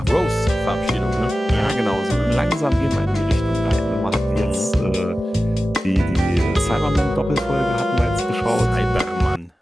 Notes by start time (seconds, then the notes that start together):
0.07 A1 A3 G4 A4 B4 C5 D5, kick, closed hi-hat
0.31 closed hi-hat
0.47 A3 G4 B4 C5 D5, kick, closed hi-hat
0.88 B1 G3 A3 F#4 B4 C5 E5, cross-stick, closed hi-hat
1.11 cross-stick
1.29 G4, closed hi-hat
1.49 A1, kick
1.70 closed hi-hat
1.92 muted fingered electric bass stroke
2.10 B1 D4, closed hi-hat
2.32 closed hi-hat
2.51 E4, cross-stick, closed hi-hat
2.72 G1, kick
2.91 G1, cross-stick, closed hi-hat
3.07 F#4
3.14 E4, cross-stick
3.31 A1 A3 G4 B4 C5 E5, kick, closed hi-hat
3.55 closed hi-hat
3.71 A3 G4 B4 C5 D5, kick, closed hi-hat
4.12 C2 A3 G4 B4 C5 D5, cross-stick, closed hi-hat
4.36 cross-stick
4.54 closed hi-hat
4.73 C2, kick
4.94 closed hi-hat
5.17 muted fingered electric bass stroke
5.34 A1, closed hi-hat
5.57 closed hi-hat
5.75 cross-stick, closed hi-hat
5.96 G1 B3 E4, kick
6.15 F#1 D4 G4, kick, cross-stick, open hi-hat
6.37 B3 E4, kick, cross-stick
6.55 G#1 G#3 F#4 G#4 A#4 B4 C#5, kick, closed hi-hat
6.95 G#3 F#4 A#4 B4 C#5, kick, closed hi-hat
7.36 A#1 F#3 G#3 F4 A#4 B4 C#5, cross-stick, closed hi-hat
7.78 closed hi-hat
7.98 G#1, kick
8.18 F#4, closed hi-hat
8.41 muted fingered electric bass stroke
8.59 A#1, closed hi-hat
8.99 cross-stick, closed hi-hat
9.20 F#1, kick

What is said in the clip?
Ach, Rose-Verabschiedung, ne? Ja, ja, genau. So langsam gehen wir in die Richtung rein. Ne? Man hat mhm. jetzt äh, die, die Cyberman-Doppelfolge hatten wir jetzt geschaut. Cyberman.